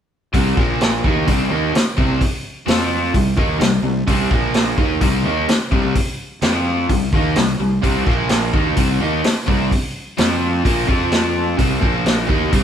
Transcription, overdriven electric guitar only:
0.33 C3 G3 C4
0.57 A#2 F3 A#3
1.05 D#3 A#3 D#4
1.27 C3 G3 C4
1.50 D#3 A#3 D#4
1.74 muted overdriven electric guitar stroke
1.97 C3 G3 C4
2.67 F3 C4 F4
3.14 C3 G3
3.37 D#3 A#3 D#4
3.60 C3 G3
3.84 C3 G3
4.07 C3 G3 C4
4.31 A#2 F3 A#3
4.77 D#3 A#3 D#4
5.01 C3 G3 C4
5.25 D#3 A#3 D#4
5.49 muted overdriven electric guitar stroke
5.72 C3 G3 C4
6.42 F3 C4 F4
6.90 C3 G3
7.14 D#3 A#3 D#4
7.36 C3 G3
7.60 C3 G3
7.82 C3 G3 C4
8.06 A#2 F3 A#3
8.53 D#3 A#3 D#4
8.77 C3 G3 C4
9.01 D#3 A#3 D#4
9.24 muted overdriven electric guitar stroke
9.47 C3 G3 C4
10.17 F3 C4 F4
10.64 A#2 F3 A#3
10.87 F3 C4 F4
11.57 C3 G3 C4
11.80 A#2 F3 A#3
12.27 D#3 A#3 D#4
12.51 C3 G3 C4

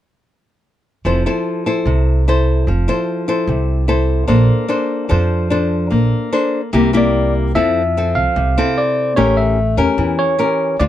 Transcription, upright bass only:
1.05 F1
1.86 C2
2.67 F1
3.47 C2
4.29 A#1
5.11 F2
5.92 A#1
6.73 C2
7.55 F2
8.15 C2
8.36 C2
9.17 A1
9.77 E2
9.98 E2
10.80 D2

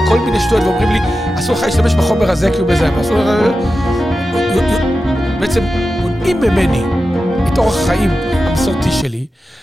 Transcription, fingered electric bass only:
Already playing: D#2
0.32 A#1
0.79 A#1
1.27 F2
1.73 D#2
2.21 A#1
2.68 A#1
3.16 F2
3.63 A#1
4.10 F2
4.57 F1
5.04 C2
5.51 F1
5.98 A1
6.45 A#1
6.91 F2
7.38 A#1
7.85 F#1
8.32 F1
8.79 C2

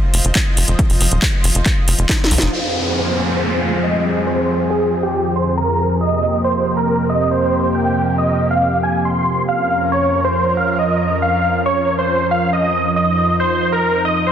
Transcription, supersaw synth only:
2.53 F5
2.96 C5
3.29 C5
3.62 F5
3.83 D#5
4.27 C5
4.70 G#4
5.03 G4
5.36 C5
5.57 A#4
6.01 D#5
6.44 C5
6.77 A#4
7.09 D#5
7.31 C5
7.75 G5
8.18 D#5
8.51 F5
8.83 G#5
9.05 C6
9.49 F5
9.92 C#5
10.24 C5
10.57 F5
10.79 D#5
11.22 F5
11.66 C#5
11.98 C5
12.31 F5
12.53 D#5
12.96 D#5
13.40 C5
13.72 A#4
14.05 D#5
14.27 C5

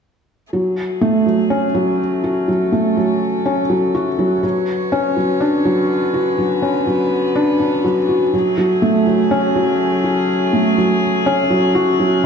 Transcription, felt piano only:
0.53 F#3
1.01 A3
1.26 F#3
1.50 C#4
1.74 F#3
2.24 F#4
2.48 F#3
2.72 A3
2.97 F#3
3.46 C#4
3.70 F#3
3.95 F#4
4.19 F#3
4.43 F#3
4.92 C#4
5.17 F#3
5.40 D4
5.65 F#3
6.14 F#4
6.38 F#3
6.62 C#4
6.87 F#3
7.36 D4
7.60 D4
7.84 F#3
8.09 F#4
8.34 F#3
8.58 F#3
8.82 A3
9.07 F#3
9.31 C#4
9.56 F#3
10.04 F#4
10.53 A3
10.77 F#3
11.26 C#4
11.50 F#3
11.75 F#4
12.00 F#3

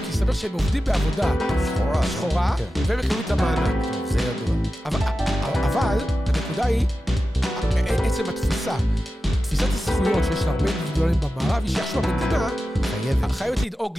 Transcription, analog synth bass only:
0.14 A1
0.59 G1
0.86 G1
0.95 G1
1.22 D#2
1.50 D2
1.95 D2
2.31 C2
2.76 D2
3.03 C2
3.30 D2
3.38 B1
3.57 A#1
3.66 A1
4.11 G1
4.47 A1
4.92 G1
5.19 G1
5.28 G1
5.55 C2
5.82 C2
6.27 B1
6.63 C2
7.08 B1
7.35 C2
7.62 A1
7.71 B1
7.89 A#1
7.98 A1
8.43 G1
8.79 A1
9.24 G1
9.52 G1
9.61 G1
9.87 D#2
10.14 D2
10.59 D2
10.96 C2
11.41 D2
11.68 C2
11.95 D2
12.03 B1
12.22 A#1
12.31 A1
12.76 G1
13.12 C2
13.57 A1

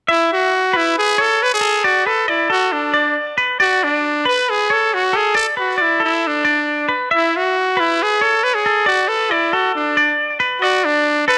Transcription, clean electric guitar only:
0.08 E5
0.73 B4
1.18 C#5
1.61 A4
1.84 D5
2.06 B4
2.28 D5
2.50 A4
2.94 D5
3.38 B4
3.60 D5
4.25 B4
4.70 C#5
5.13 A4
5.35 D5
5.57 B4
5.78 D5
6.00 A4
6.45 D5
6.89 B4
7.11 E5
7.77 B4
8.21 C#5
8.66 A4
8.86 D5
9.08 B4
9.31 D5
9.53 A4
9.97 D5
10.40 B4
10.62 D5
11.28 A4

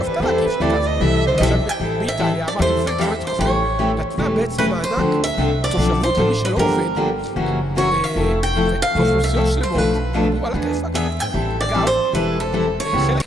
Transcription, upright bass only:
0.07 muted upright bass stroke
0.20 E2
0.46 muted upright bass stroke
0.60 D2
1.00 C2
1.40 B1
1.66 muted upright bass stroke
1.80 A1
2.60 E2
3.39 A1
4.18 E1
4.97 D2
5.37 C2
5.77 B1
6.17 A1
6.57 G1
7.36 F#1
8.16 F1
8.95 C2
9.75 B1
10.54 E2
11.34 A1
12.13 E1
12.93 C#2

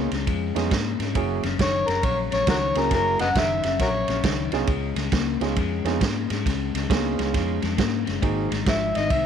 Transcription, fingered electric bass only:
0.11 C#2
0.27 F2
0.55 F2
0.72 G#2
0.99 G#2
1.15 F#1
1.44 F#1
1.59 F#1
1.88 F#1
2.03 A#1
2.33 A#1
2.47 C#2
2.76 C#2
2.91 F#1
3.20 F#1
3.36 F#1
3.64 F#1
3.79 A#1
4.08 A#1
4.24 C#2
4.52 C2
4.68 C#2
4.96 C#2
5.12 C#2
5.40 C#2
5.57 F2
5.84 F2
6.01 G#2
6.30 G#2
6.46 C#2
6.74 C#2
6.90 C#2
7.19 C#2
7.34 F2
7.63 F2
7.78 G#2
8.08 F#1
8.23 G#1
8.51 G#1
8.66 G#1
8.96 G#1
9.10 C2

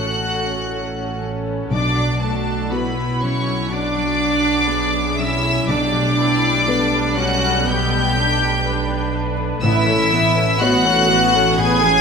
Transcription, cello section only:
Already playing: F#4
1.72 D4
2.22 A3
2.71 B3
3.21 C#4
3.71 D4
5.20 E4
5.69 D4
7.18 F#4
7.68 G4
9.64 E4
10.60 F#4
11.59 G#4

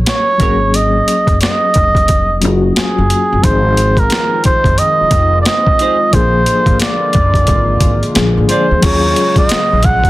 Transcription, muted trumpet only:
0.09 C#5
0.76 D#5
1.42 D#5
2.77 G#4
3.44 C5
3.99 A#4
4.46 C5
4.79 D#5
5.42 D5
5.46 D#5
6.14 C5
6.81 D5
8.50 C5
8.84 C#5
9.38 D#5
9.85 F#5

